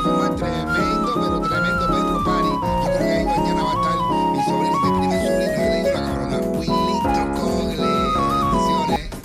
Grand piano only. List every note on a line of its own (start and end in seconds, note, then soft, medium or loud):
0.04 0.30 E3 medium
0.04 0.30 F#3 medium
0.04 0.30 B3 medium
0.04 0.30 C#4 medium
0.04 0.31 D#4 medium
0.41 0.73 D#2 medium
0.77 1.03 F3 medium
0.77 1.03 G#3 medium
0.77 1.04 C#4 medium
0.77 1.04 D#4 medium
1.15 1.41 F3 medium
1.15 1.41 G#3 medium
1.15 1.41 C#4 medium
1.15 1.41 D#4 medium
1.51 1.84 A#1 medium
1.88 2.14 F3 medium
1.88 2.15 G#3 medium
1.88 2.14 C#4 medium
1.88 2.14 D#4 medium
2.25 2.51 F3 medium
2.25 2.51 G#3 medium
2.25 2.51 C#4 medium
2.25 2.52 D#4 medium
2.62 2.94 A#1 medium
2.99 3.25 F3 medium
2.99 3.25 G#3 medium
2.99 3.25 C#4 medium
2.99 3.25 D#4 medium
3.36 3.62 F3 medium
3.36 3.62 G#3 medium
3.36 3.62 C#4 medium
3.36 3.62 D#4 medium
3.72 4.05 A#1 medium
4.09 4.35 F3 medium
4.09 4.35 G#3 medium
4.09 4.35 C#4 medium
4.09 4.35 D#4 medium
4.46 4.72 F3 medium
4.46 4.72 G#3 medium
4.46 4.72 C#4 medium
4.46 4.72 D#4 medium
4.83 5.15 F#2 medium
4.83 5.15 F#3 medium
5.20 5.46 F#3 medium
5.20 5.46 G#3 medium
5.20 5.46 B3 medium
5.20 5.46 E4 medium
5.56 5.82 F#3 medium
5.56 5.82 G#3 medium
5.56 5.83 B3 medium
5.56 5.83 E4 medium
5.94 6.26 C#2 medium
6.31 6.56 F#3 medium
6.31 6.57 G#3 medium
6.31 6.57 B3 medium
6.31 6.56 E4 medium
6.67 6.93 F#3 medium
6.67 6.93 G#3 medium
6.67 6.93 B3 medium
6.67 6.93 E4 medium
7.04 7.36 C#2 medium
7.04 7.36 C#3 medium
7.41 7.67 F#3 medium
7.41 7.67 G#3 medium
7.41 7.67 B3 medium
7.41 7.67 E4 medium
7.78 8.04 F#3 medium
7.78 8.03 G#3 medium
7.78 8.03 B3 medium
7.78 8.04 E4 medium
8.15 8.47 C#2 medium
8.52 8.77 F#3 medium
8.52 8.77 G#3 medium
8.52 8.77 B3 medium
8.52 8.77 E4 medium
8.88 8.96 F#3 medium
8.88 8.96 G#3 medium
8.88 8.96 B3 medium
8.88 8.96 E4 medium